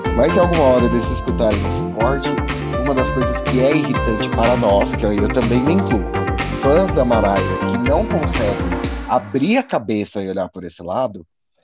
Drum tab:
HH |x-x-xxx-x-x-xxx-|x-x-xxx-x-x-xxx-|x-x-xxx-x-x-xxx-|x-x-xxx-x-x-xxx-|
CP |----x-------x---|----x-------x---|----x-------x---|----x-------x---|
SD |----o-------o---|----o-------o---|----o-------o---|----o-------o---|
BD |o--o--o-o-o-----|o--o--o-o-o-----|o--o--o-o-o-----|o--o--o-o-o-----|

HH |x-x-xxx---------|
CP |----x-----------|
SD |----o---o-------|
BD |o--o--o-o-------|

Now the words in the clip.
Mas se alguma hora eles escutarem esse corte, uma das coisas que é irritante para nós, que eu, eu também me incluo, fãs da Mariah que não conseguem abrir a cabeça e olhar por esse lado,